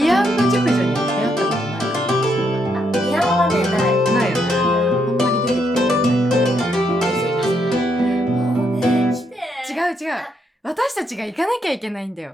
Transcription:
Already playing: nylon-string guitar E2, bouzouki E4 G4
0.09 nylon-string guitar G3 B3 E4
0.24 bouzouki F4 A4
0.38 nylon-string guitar B2, bouzouki E4 G4
0.53 bouzouki G4 B4
0.66 nylon-string guitar G3 B3 E5, bouzouki F4 A4
0.95 nylon-string guitar D3, bouzouki D4 G4
1.08 bouzouki D4 F4
1.23 nylon-string guitar A3 D4 F4
1.37 bouzouki E4 G4
1.51 nylon-string guitar A2, bouzouki F4 A4
1.80 nylon-string guitar A3 D4 F4, bouzouki E4 G4
1.94 bouzouki D4 F4
2.09 nylon-string guitar C3, bouzouki E4 G4
2.23 bouzouki E4 A4
2.37 nylon-string guitar G3 C4 E4
2.65 nylon-string guitar G2
2.93 nylon-string guitar G3 C4 E4, bouzouki G4 B4
3.21 nylon-string guitar F2, bouzouki A4 C5
3.50 nylon-string guitar G3 A3 F4, bouzouki F4 A4
3.64 bouzouki G4 B4
3.78 nylon-string guitar C3, bouzouki A4 C5
4.06 nylon-string guitar G3 A3 F4, bouzouki A4 C5
4.20 bouzouki F4 A4
4.34 nylon-string guitar F2, bouzouki G#4 B4
4.50 bouzouki G#4 C5
4.63 nylon-string guitar G#3 C4 F4
4.91 nylon-string guitar C3
5.18 nylon-string guitar G#3 C4 F4, bouzouki B4 D5
5.47 nylon-string guitar E2, bouzouki B4 E5
5.75 nylon-string guitar G3 B3 E4, bouzouki A4 C5
5.90 bouzouki B4 D5
6.03 nylon-string guitar B2, bouzouki B4 E5
6.31 nylon-string guitar G3 B3 E4, bouzouki A4 C5
6.46 bouzouki G4 B4
6.59 nylon-string guitar F2, bouzouki F4 A4
6.73 bouzouki E4 G4
6.88 nylon-string guitar A3 D4 F4
7.01 bouzouki F4 A4
7.16 nylon-string guitar C3
7.43 nylon-string guitar F3 A3 D4, bouzouki E4 G4
7.71 nylon-string guitar E2, bouzouki B3 E4
7.98 nylon-string guitar G3 B3 E4
8.27 nylon-string guitar B2
8.55 nylon-string guitar G3 B3 E4
8.82 nylon-string guitar E2 B2 E3 G3 B3, bouzouki B3 E4

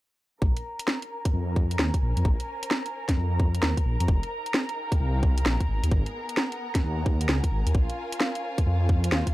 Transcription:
0.42 detuned saw bass A#1, string section C#4, violin section A#4 A#5, kick
0.57 closed hi-hat
0.64 string section A#4
0.79 closed hi-hat
0.88 snare
1.02 closed hi-hat
1.13 string section G#5
1.22 string section C5, kick, closed hi-hat
1.33 detuned saw bass F2
1.56 kick
1.71 closed hi-hat
1.79 detuned saw bass D#2, snare
1.94 kick, closed hi-hat
2.02 detuned saw bass A#1
2.17 detuned saw bass F2, closed hi-hat
2.25 detuned saw bass A#1, kick
2.40 closed hi-hat
2.63 closed hi-hat
2.71 snare
2.86 closed hi-hat
3.09 kick, snare, closed hi-hat
3.17 detuned saw bass F2
3.40 kick
3.55 closed hi-hat
3.63 detuned saw bass D#2, snare
3.77 kick, closed hi-hat
3.85 detuned saw bass A#1
4.00 detuned saw bass F2, closed hi-hat
4.08 detuned saw bass F1, string section D#4, kick
4.23 closed hi-hat
4.46 closed hi-hat
4.51 string section G#4, snare
4.69 closed hi-hat
4.81 string section F5 G5
4.92 kick, closed hi-hat
5.00 detuned saw bass C2
5.23 kick
5.38 closed hi-hat
5.46 detuned saw bass A#1, snare
5.60 kick, closed hi-hat
5.69 detuned saw bass G#1, string section B3
5.82 detuned saw bass D#2, string section A#4, closed hi-hat
5.91 detuned saw bass G#1, kick
6.06 closed hi-hat
6.29 string section F#5, closed hi-hat
6.37 snare
6.52 closed hi-hat
6.62 string section G#5
6.75 kick, snare, closed hi-hat
6.83 detuned saw bass D#2
7.06 kick
7.21 closed hi-hat
7.29 detuned saw bass C#2, snare
7.44 kick, closed hi-hat
7.51 detuned saw bass G#1
7.66 detuned saw bass D#2, closed hi-hat
7.74 detuned saw bass A#1, string section C#4, violin section F4 F5, kick
7.90 closed hi-hat
8.12 closed hi-hat
8.20 snare
8.35 closed hi-hat
8.45 string section C5
8.58 kick, closed hi-hat
8.66 detuned saw bass F2
8.89 kick
9.04 closed hi-hat
9.12 detuned saw bass D#2, snare
9.27 kick, closed hi-hat

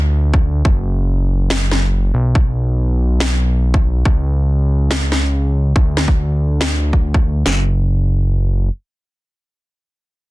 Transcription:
Already playing: analog synth bass D2
0.34 kick
0.65 analog synth bass F#1, kick
1.50 snare
1.71 snare
2.14 analog synth bass B1
2.35 kick
3.20 snare
3.74 kick
4.05 analog synth bass C#2, kick
4.91 snare
5.12 snare
5.76 analog synth bass D2, kick
5.97 snare
6.08 kick
6.61 snare
6.93 kick
7.14 kick
7.46 analog synth bass F#1, snare

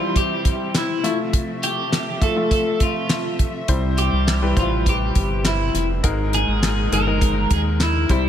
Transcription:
Already playing: upright piano C3 G3 E4 C5, string section C3 E3 G3 E4, clean electric guitar F4
0.16 clean electric guitar G4, kick, closed hi-hat
0.45 kick, closed hi-hat
0.74 clean electric guitar E4, snare, clap, closed hi-hat
1.03 string section F3 A3 E5, upright piano A3 F4 E5, snare, closed hi-hat
1.33 kick, closed hi-hat
1.63 clean electric guitar G4, closed hi-hat
1.92 snare, clap, closed hi-hat
2.21 upright piano A3 F4 E5, clean electric guitar A4, kick, closed hi-hat
2.36 upright piano A3 F4 E5
2.51 clean electric guitar A4, kick, closed hi-hat
2.80 clean electric guitar F4, kick, closed hi-hat
3.09 snare, clap, closed hi-hat
3.39 kick, closed hi-hat
3.68 analog synth bass C2, upright piano C3 G3 E4 C5, string section E3 G3, kick, closed hi-hat
3.98 clean electric guitar G4, closed hi-hat
4.13 analog synth bass C2
4.27 snare, clap, closed hi-hat
4.42 upright piano G3 E4 B4
4.57 analog synth bass A1, upright piano G3 E4 C5, clean electric guitar F4, kick, closed hi-hat
4.86 clean electric guitar G4, kick, closed hi-hat
5.15 analog synth bass G1, kick, closed hi-hat
5.45 clean electric guitar E4, snare, clap, closed hi-hat
5.74 analog synth bass F1, snare, closed hi-hat
6.03 analog synth bass G#1, upright piano G#2 G#3 D#4 A#4, string section A#2 D#3 G#3 D#4, kick, closed hi-hat
6.33 clean electric guitar G#4, closed hi-hat
6.48 analog synth bass G#1
6.63 snare, clap, closed hi-hat
6.92 analog synth bass G1, upright piano G#3 D#4 A#4, clean electric guitar A#4, closed hi-hat
7.07 upright piano G#3 D#4 A#4
7.21 kick, closed hi-hat
7.51 analog synth bass D#2, clean electric guitar G#4, kick, closed hi-hat
7.80 clean electric guitar E4, snare, clap, closed hi-hat
8.09 analog synth bass C2, string section C3 E3 G3 E5, upright piano C3 G3 E4 C5, clean electric guitar E4, kick, closed hi-hat

